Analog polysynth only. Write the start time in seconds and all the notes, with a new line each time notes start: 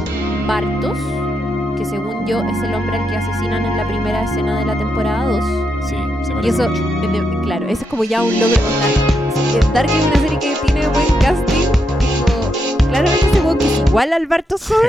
0.05 C4 C#4 D#4 F4
1.92 C#4
2.17 G#3 A#3 C4 C#4 F4
3.50 G#3 A#3 C4 C#4 F4
4.30 G#3 C4 C#4 D#4 F4
6.16 C4 C#4 D#4 F4
6.42 F#3 A#3 C#4 D#4 F4
8.16 F#3 A#3 C#4 D#4 F4
8.28 F#3 A#3 C#4 D#4 F4
8.54 C#4 D#4 F4 G#4 C5
10.41 C#4 D#4 F4 G#4 C5
10.67 A#3 C#4 F4 G#4 C5
12.00 A#3 C#4 F4 G#4 C5
12.79 C#4 D#4 F4 G#4 C5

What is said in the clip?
Bartos, que según yo es el hombre al que asesinan en la primera escena de la temporada 2. Sí, se Y parece eso, mucho. es de- claro, eso es como ya un logro. Onda, eh, Dark es una serie que tiene buen casting y es como. Claramente ese weón que es igual al Bartos Sí.